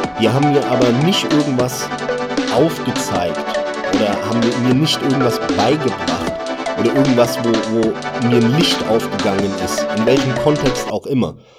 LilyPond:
<<
  \new Staff \with { instrumentName = "Synth pluck" } { \time 4/4 \key d \major \tempo 4 = 154 fis''8. r16 fis''8 r16 e''8 r16 fis''8 r16 d''16 r8 | r4 r16 b'8 r16 b'4.~ b'16 r16 | d''8. r16 d''8 r16 cis''8 r16 d''8 r16 b'16 r8 | r4 r16 a'8 r16 a'4.~ a'16 r16 |
e''8. r16 e''8 r16 d''8 r16 e''8 r16 cis''16 r8 | r4 r16 a'8 r16 a'4.~ a'16 r16 | d''8. r16 d''8 r16 cis''8 r16 d''8 r16 b'16 r8 | }
  \new Staff \with { instrumentName = "Supersaw synth" } { \time 4/4 \key d \major r2 r8 <c' e' a' d'' b''>4 r8 | <b g' a' d'' fis''>2~ <b g' a' d'' fis''>8 <b g' a' d'' a''>4. | <a fis' cis'' fis''>2~ <a fis' cis'' fis''>8 <a d' fis' cis'' b''>4. | <b e' g' d'' fis''>2~ <b e' g' d'' fis''>8 <b e' g' d'' a''>4. |
<c' e' a' d'' fis''>2~ <c' e' a' d'' fis''>8 <c' e' a' d'' b''>4 r8 | <b g' a' d'' fis''>2~ <b g' a' d'' fis''>8 <b g' a' d'' e''>16 <b g' a' d'' g''>4~ <b g' a' d'' g''>16 | <a d'>2~ <a d'>8 <a d' fis' cis'' b''>4. | }
  \new Staff \with { instrumentName = "Ambient pad" } { \time 4/4 \key d \major <d a c' e' e''>2.~ <d a c' e' e''>8 <g d' a' b'>8~ | <g d' a' b'>1 | <d a e' cis''>1 | <e b d' g'>1 |
<d a c' e'>2.~ <d a c' e'>8 <g d' a' b'>8~ | <g d' a' b'>1 | <d a e' cis'' fis''>1 | }
  \new Staff \with { instrumentName = "808-style bass" } { \clef bass \time 4/4 \key d \major d,,2~ d,,8 d,,4 r8 | g,,2~ g,,8 g,,4. | d,,2~ d,,8 d,,4. | e,,2~ e,,8 e,,4. |
d,,2~ d,,8 d,,4 r8 | g,,2~ g,,8 g,,16 g,,4~ g,,16 | d,,2~ d,,8 d,,4. | }
  \new DrumStaff \with { instrumentName = "Drums" } \drummode { \time 4/4 <hh bd>8 hh8 hh8 hh8 <hh sn>8 hh8 hh16 sn16 hho8 | <hh bd>8 hh8 hh8 hh8 <hh sn>16 sn16 hh8 hh8 <hho sn>8 | <hh bd>8 hh8 hh8 hh8 <hh sn>8 hh8 hh16 sn16 hho8 | <hh bd>8 hh8 hh8 hh8 <hh sn>16 sn16 hh8 hh8 <hho sn>8 |
<hh bd>8 hh8 hh8 hh8 <hh sn>8 hh8 hh16 sn16 hho8 | <hh bd>8 hh8 hh8 hh8 <hh sn>16 sn16 hh8 hh8 <hho sn>8 | <cymc hh bd cymr>8 hh8 hh8 hh8 <hh cymr sn>8 hh8 hh16 sn16 hho8 | }
>>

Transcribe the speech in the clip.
Die haben mir aber nicht irgendwas aufgezeigt oder haben mir nicht irgendwas beigebracht oder irgendwas, wo, wo mir ein Licht aufgegangen ist, in welchem Kontext auch immer